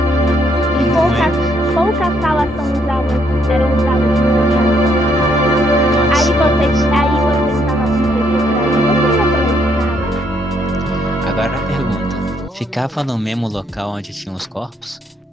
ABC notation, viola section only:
X:1
M:4/4
L:1/8
Q:1/4=96
K:Dm
V:1 name="Viola section"
[CF]8 | [CF]8- | [CF]8 | [CF]8 |
[^A,E]6- [A,E] z |]